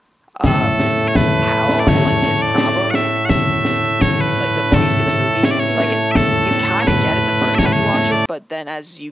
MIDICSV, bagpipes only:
0, 0, Header, 1, 2, 480
1, 0, Start_track
1, 0, Key_signature, 3, "major"
1, 0, Tempo, 714286
1, 296, Time_signature, 4, 2, 24, 8
1, 5549, End_track
2, 0, Start_track
2, 0, Title_t, "Bagpipes"
2, 0, Program_c, 0, 109
2, 311, Note_on_c, 0, 45, 89
2, 311, Note_on_c, 0, 57, 89
2, 311, Note_on_c, 0, 69, 75
2, 724, Note_off_c, 0, 69, 0
2, 724, Note_on_c, 0, 73, 67
2, 777, Note_off_c, 0, 73, 0
2, 777, Note_on_c, 0, 71, 88
2, 1206, Note_off_c, 0, 71, 0
2, 1206, Note_on_c, 0, 74, 61
2, 1263, Note_off_c, 0, 74, 0
2, 1263, Note_on_c, 0, 73, 78
2, 1624, Note_off_c, 0, 73, 0
2, 1624, Note_on_c, 0, 74, 83
2, 1952, Note_off_c, 0, 74, 0
2, 1952, Note_on_c, 0, 78, 80
2, 1982, Note_off_c, 0, 78, 0
2, 1982, Note_on_c, 0, 76, 80
2, 2184, Note_off_c, 0, 76, 0
2, 2184, Note_on_c, 0, 78, 86
2, 2213, Note_off_c, 0, 78, 0
2, 2213, Note_on_c, 0, 76, 86
2, 2698, Note_off_c, 0, 76, 0
2, 2698, Note_on_c, 0, 73, 89
2, 2770, Note_off_c, 0, 73, 0
2, 2770, Note_on_c, 0, 73, 61
2, 2825, Note_off_c, 0, 73, 0
2, 2825, Note_on_c, 0, 71, 88
2, 3187, Note_off_c, 0, 71, 0
2, 3187, Note_on_c, 0, 69, 79
2, 3659, Note_off_c, 0, 69, 0
2, 3659, Note_on_c, 0, 73, 81
2, 3700, Note_off_c, 0, 73, 0
2, 3700, Note_on_c, 0, 74, 76
2, 3760, Note_off_c, 0, 74, 0
2, 3760, Note_on_c, 0, 73, 79
2, 4109, Note_off_c, 0, 73, 0
2, 4109, Note_on_c, 0, 76, 90
2, 4139, Note_off_c, 0, 76, 0
2, 4139, Note_on_c, 0, 69, 90
2, 4571, Note_off_c, 0, 69, 0
2, 4571, Note_on_c, 0, 73, 78
2, 4616, Note_off_c, 0, 73, 0
2, 4616, Note_on_c, 0, 71, 91
2, 5073, Note_off_c, 0, 71, 0
2, 5073, Note_on_c, 0, 76, 97
2, 5097, Note_off_c, 0, 76, 0
2, 5097, Note_on_c, 0, 73, 97
2, 5143, Note_off_c, 0, 73, 0
2, 5143, Note_on_c, 0, 71, 78
2, 5190, Note_off_c, 0, 71, 0
2, 5190, Note_on_c, 0, 73, 91
2, 5453, Note_off_c, 0, 73, 0
2, 5453, Note_on_c, 0, 74, 92
2, 5549, Note_off_c, 0, 45, 0
2, 5549, Note_off_c, 0, 57, 0
2, 5549, Note_off_c, 0, 74, 0
2, 5549, End_track
0, 0, End_of_file